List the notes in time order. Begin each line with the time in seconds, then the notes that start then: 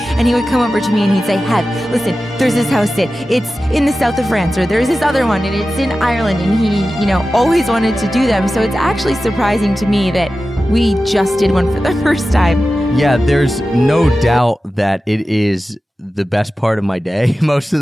0.06 A#1 A#2 D3 A#3 D4 A#4 D5 A#5, taiko
0.94 G#5
1.22 G5
1.81 F5
2.41 D3
2.70 A#2
3.00 C3
3.28 A#2 F5
3.58 D#2 D#3 G3 A#3 D#4 G4 A#4 G5, taiko
4.45 taiko
4.75 D#5
5.33 D#5
6.19 F5
6.49 G5
6.76 F5
7.04 C2 C3 G3 C4 E4 G4 C5 G5, taiko
7.92 D5, taiko
8.22 C5
8.81 E5
10.28 F4 F5
10.57 G1 G2 D3 A#3 G4 G5, taiko
11.16 C5
11.45 taiko
11.74 D4 A#4 D5
12.31 D4 D5, taiko
12.60 C5
12.89 A#4
13.17 F4 F5, taiko
13.46 G4 A#4 G5
13.74 G#4 G#5
14.02 A#1 A#2 D3 A#3 A#4 D5 A#5, taiko
14.32 D5